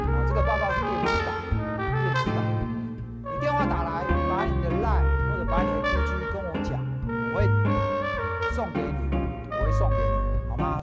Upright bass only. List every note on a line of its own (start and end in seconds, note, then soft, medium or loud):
0.04 0.40 C2 loud
0.40 0.76 D2 medium
0.76 1.13 D#2 loud
1.13 1.50 F2 medium
1.51 1.87 A2 loud
1.88 2.24 C3 medium
2.25 2.60 A2 medium
2.61 2.97 A#2 medium
2.98 3.34 A#1 medium
3.36 3.71 C2 medium
3.72 4.08 D2 medium
4.09 4.45 D#2 medium
4.46 4.82 C2 medium
4.82 5.18 C#2 medium
5.19 5.32 C2 medium
5.32 5.43 A#1 medium
5.43 5.55 G1 medium
5.55 5.91 A#1 medium
5.92 6.28 D2 medium
6.29 6.65 F2 medium
6.67 7.02 C3 medium
7.02 7.38 A#2 medium
7.39 7.75 G#2 medium
7.76 8.12 G2 medium
8.14 8.49 F2 loud
8.50 8.86 D#2 medium
8.87 9.23 C#2 medium
9.23 9.60 A#1 medium
9.61 9.97 G#1 loud
9.98 10.34 G1 medium
10.34 10.70 A#1 medium
10.71 10.79 C2 medium